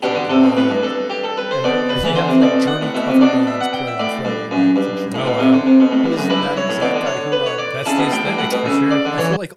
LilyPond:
<<
  \new Staff \with { instrumentName = "Harpsichord" } { \time 12/8 \key g \major \tempo 4. = 77 << { g'8 a'8 b'8 a'8 g'16 a'16 b'16 c''16 d''8 b'8 c''8 d''8 fis''8 e''8 | d''8 e''16 fis''16 g''16 e''16 d''1~ d''16 r16 | \key e \dorian b'8 cis''8 d''8 cis''8 b'16 cis''16 d''8 a''8 g''8 fis''8 e''8 d''8 cis''8 | } \\ { d'1. | d'1. | e'2. e'2. | } >> }
  \new Staff \with { instrumentName = "Harpsichord" } { \clef bass \time 12/8 \key g \major b,16 d16 c16 b,16 a,16 g,4.~ g,16 b,8. e16 d16 c16 b,8. a,16 b,16 c16 | b,4. a,8 g,8 fis,8 g,8. a,16 b,16 c16 d16 c16 b,16 a,16 g,16 fis,16 | \key e \dorian g,8. a,16 b,16 d4.~ d16 cis16 b,16 a,16 g,16 a,16 b,16 cis8. d16 e16 fis16 | }
>>